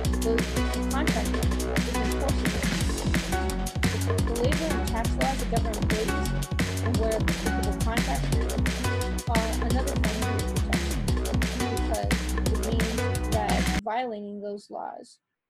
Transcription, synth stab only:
\new Staff \with { instrumentName = "Synth stab" } { \time 4/4 \key fis \phrygian \tempo 4 = 174 r4. <b fis' b'>8 r2 | r4. <b fis' b'>8 r2 | r4. <fis cis' fis'>8 r2 | r4. <fis cis' fis'>8 r2 |
r4. <fis cis' fis'>8 r2 | r4. <fis cis' fis'>8 r2 | r4. <b fis' b'>8 r2 | r4. <b fis' b'>8 r2 |
r4. <b fis' b'>8 r2 | r4. <b fis' b'>8 r2 | }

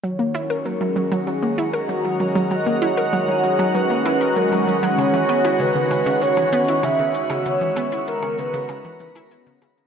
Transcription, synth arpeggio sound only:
\new Staff \with { instrumentName = "Synth arpeggio sound" } { \clef bass \time 4/4 \key fis \mixolydian \tempo 4 = 97 fis16 ais16 e'16 ais'16 fis16 fis16 fis16 fis16 fis16 ais16 e'16 ais'16 fis16 fis16 fis16 fis16 | fis16 ais16 e'16 ais'16 fis16 fis16 fis16 fis16 fis16 ais16 e'16 ais'16 fis16 fis16 fis16 fis16 | cis16 e16 b16 e'16 cis16 cis16 cis16 cis16 cis16 e16 b16 e'16 cis16 cis16 cis16 cis16 | cis16 e16 b16 e'16 cis16 cis16 cis16 cis16 cis16 e16 e16 e'16 e'16 cis16 cis16 cis16 | }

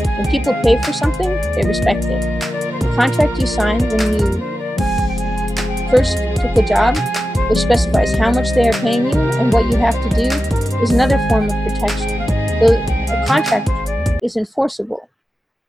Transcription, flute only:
\new Staff \with { instrumentName = "Flute" } { \time 4/4 \key f \dorian \tempo 4 = 152 aes''8 g''8 f''8 aes''4 c''8 d''4 | ees''8. d''16 ees''4~ ees''16 d''8 c''16 bes'4 | bes'8 d''8 c''8 d''4 bes'8 c''8 d''8 | aes''8. g''16 aes''4~ aes''16 g''8 f''16 ees''4 |
f''8 g''8 f''8 aes''4 c''8 d''4 | ees''8. d''16 ees''4~ ees''16 d''8 c''16 bes'4 | c''8 d''8 c''8 ees''4 bes'8 c''8 ees''8 | aes''8. g''16 aes''4~ aes''16 g''8 f''16 ees''4 |
aes''8 g''8 f''8 aes''4 c''8 d''4 | }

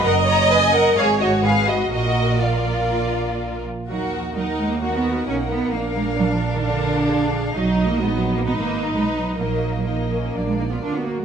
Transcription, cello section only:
\new Staff \with { instrumentName = "Cello section" } { \clef bass \time 4/4 \key ees \minor \tempo 4 = 128 ges,2 aes,2 | bes,2.~ bes,8 r8 | ges8 f8 ges8 aes16 bes16 bes16 ces'8. des'8 ces'8 | bes8 aes8 ges16 f8 ees16 d4. r8 |
fis8. bes16 aes16 fis8 bes16 ces'16 bes8. aes8 ges8 | ges4 f4 ges16 aes16 bes16 ces'16 d'16 ces'16 bes16 aes16 | }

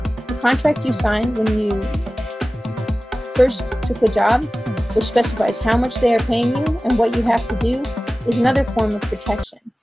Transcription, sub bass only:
\new Staff \with { instrumentName = "Sub bass" } { \clef bass \time 4/4 \key a \minor \tempo 4 = 127 r8 a,,16 r8 a,16 a,16 a,16 r16 a,,16 c,16 r8. a,,16 a,,16 | r8 a,,16 r8 a,16 a,16 a,16 r8 e,,16 r8. g,,16 a,,16 | r8 a,,16 r8 a,16 a,16 a,16 r16 a,,16 r4 r16 a,,16 | r8 a,,16 r8 a,16 a,16 a,16 r8 e,,16 r8. g,,16 a,,16 |
r8 a,,16 r8 a,16 a,16 a,16 r16 a,,16 c,16 r8. a,,16 a,,16 | }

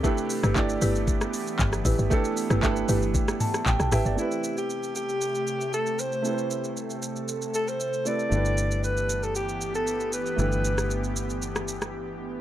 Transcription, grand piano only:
\new Staff \with { instrumentName = "Grand piano" } { \time 4/4 \key a \minor \tempo 4 = 116 << { r1 | r2 r8 a''8 g''16 a''16 <e'' g''>16 d''16~ | d''16 r2. r8. | r1 |
r1 | r1 | } \\ { <a d' e' g' b'>4 <a d' e' g' d''>4. r4. | <a d' e' g' a'>4 <a d' e' g' a' b'>4. r4. | <a c' e' g' b'>1 | <a c' e' g' b' c''>2.~ <a c' e' g' b' c''>8 <a c' e' g' b'>8 |
<a d' e' g' b'>1 | <a d' e' g' b'>1 | } >> }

